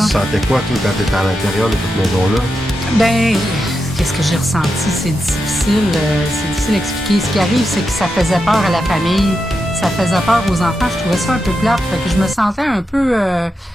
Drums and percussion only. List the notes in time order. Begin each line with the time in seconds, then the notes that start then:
0.11 kick, open hi-hat
0.43 kick, open hi-hat
0.75 snare, open hi-hat
1.08 kick, open hi-hat
1.40 open hi-hat
1.72 kick, open hi-hat
2.04 snare, open hi-hat
2.37 kick, open hi-hat
2.54 snare
2.69 kick, crash
3.02 open hi-hat
3.34 snare, open hi-hat
3.67 open hi-hat
3.99 kick, open hi-hat
4.32 open hi-hat
4.64 snare, open hi-hat
4.96 open hi-hat
5.28 kick, open hi-hat
5.61 kick, open hi-hat
5.93 snare, open hi-hat
6.25 open hi-hat
6.58 kick, open hi-hat
6.90 open hi-hat
7.23 snare
7.40 snare
7.56 snare
7.72 snare
7.88 kick, crash
8.21 kick, open hi-hat
8.53 snare, open hi-hat
8.85 kick, open hi-hat
9.18 kick, open hi-hat
9.51 kick, open hi-hat
9.83 snare, open hi-hat
10.16 open hi-hat
10.48 kick, open hi-hat
10.80 kick, open hi-hat
11.12 snare, open hi-hat
11.45 kick, open hi-hat
11.77 kick, open hi-hat
12.10 kick, open hi-hat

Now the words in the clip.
tu sentais quoi, toi, quand t'étais à l'intérieur de cette maison-là? Ben, qu'est-ce que j'ai ressenti? C'est difficile, euh, c'est difficile à expliquer. Ce qui arrive, c'est que ça faisait peur à la famille, ça faisait peur aux enfants. Je trouvais ça un peu plate, fait que je me sentais un peu, euh,